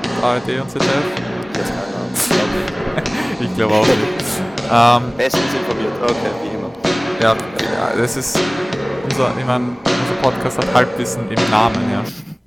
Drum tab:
HH |o-o-o-o-|o-o-o-o-|o-o-o-o-|o-o-o-o-|
SD |--o---o-|--o---o-|--o---o-|--o---o-|
BD |o--oo--o|o--oo--o|o--oo--o|o--oo--o|